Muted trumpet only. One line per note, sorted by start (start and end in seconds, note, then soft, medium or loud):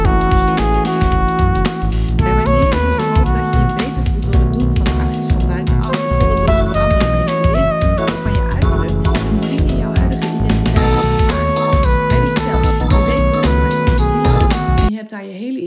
0.05 0.60 F#4 loud
0.59 0.85 G#4 medium
0.86 1.89 F#4 medium
2.19 2.47 A4 loud
2.46 2.74 C#5 loud
2.73 3.00 B4 loud
2.98 3.24 A4 loud
3.25 4.02 F#4 medium
5.89 5.96 C5 medium
5.94 6.47 C#5 medium
6.48 6.60 E5 loud
6.74 7.29 D#5 loud
7.27 7.56 C#5 medium
7.54 7.73 E5 loud
7.71 7.99 D#5 loud
7.98 8.11 C#5 medium
8.09 8.52 B4 medium
10.78 11.33 A4 medium
11.31 11.86 C#5 loud
11.85 12.40 B4 loud
12.38 12.80 A4 medium
12.92 13.48 C#5 loud
13.46 13.98 B4 loud
13.99 14.54 G#4 medium
14.53 14.89 F#4 medium